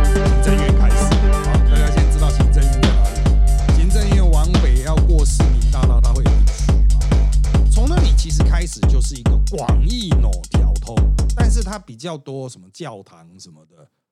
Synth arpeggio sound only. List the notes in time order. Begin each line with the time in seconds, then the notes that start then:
0.15 G3
0.26 G3
0.47 G3
0.69 G3
0.80 G3
1.01 G3
1.23 G3
1.33 G3